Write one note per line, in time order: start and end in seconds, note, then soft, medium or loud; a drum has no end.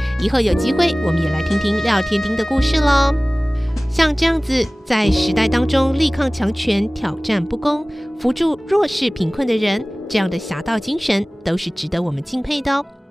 0.00 0.46 B1 medium
0.00 0.50 G#3 soft
0.00 0.50 B3 soft
0.00 0.47 C#4 soft
0.00 0.49 D#4 soft
0.00 0.52 F#4 soft
0.00 0.51 G#4 soft
0.00 0.52 A#4 soft
0.00 0.52 B4 soft
0.00 0.31 C#5 medium
0.18 snare soft
0.46 5.06 F#3 soft
0.46 2.57 C#4 soft
0.50 2.54 D#2 medium
0.50 2.58 D#4 soft
0.50 5.08 F4 soft
0.50 3.73 D#5 medium
0.50 brush sweep soft
0.57 5.12 A#4 soft
1.50 snare soft
1.50 hi-hat pedal soft
2.21 snare soft
2.58 4.58 A#1 medium
2.58 5.09 C#4 soft
2.58 5.10 D#4 soft
2.58 5.11 G#4 soft
2.58 brush sweep soft
3.76 snare soft
3.76 hi-hat pedal soft
4.63 muted upright bass stroke soft
4.63 snare soft
5.04 8.12 D#2 soft
5.04 8.15 D#3 soft
5.08 8.13 D#2 medium
5.08 8.18 F4 soft
5.08 kick soft
5.08 ride soft
5.13 8.22 F#4 soft
5.13 8.24 C#5 soft
6.01 cymbal swell soft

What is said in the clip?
以后有机会，我们也来听听廖天丁的故事喽。像这样子，在时代当中力抗强权、挑战不公、扶助弱势贫困的人，这样的侠盗精神都是值得我们敬佩的哦。